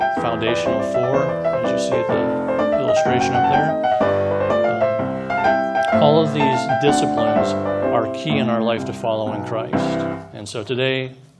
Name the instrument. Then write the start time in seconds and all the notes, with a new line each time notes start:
upright piano
0.01 E5 G5
0.17 E2 E3
0.47 B4 D5
0.66 G3 C4 E4 C5
0.79 D5
0.94 E5
1.03 D5
1.13 E2 E3 C5
1.29 D5
1.45 E5
1.53 C5
1.63 G3 C4 E4 B4 D5
1.92 A4 C5
2.09 F1 F2 A4 D5
2.48 C5
2.58 A3 D4 D5
2.72 E5
2.88 D#5
2.96 G5
3.05 F#1 F#2 F#5
3.20 G5
3.34 F#5
3.44 A5
3.53 A3 C4 D#4 G5
3.68 D#5
3.84 F#5
3.91 D#5
4.00 G1 G2 B4 D5
4.31 B4
4.40 C5
4.50 A3 B3 F4 D5
4.64 F5
4.81 C5 E5
4.99 C2 C3
5.30 F5
5.37 A5
5.44 G3 C4 E4 E5 G5
5.75 E5 G5
5.88 F5
5.92 A1 A2 C5 E5
6.40 A3 C4 E4 A5
6.53 F5
6.69 E5 G5
6.87 D2 D3 A3 C4 D4 D5 F#5
7.17 D5
7.27 F#5
7.35 G1 G2 G3 B3 D4 C5 E5
7.65 B4 D5
7.82 C3 E4 G4 C5
8.30 A1 A2
8.77 C2 C3
9.26 B1 B2
9.73 C2 G2 E3 G3 C4 E4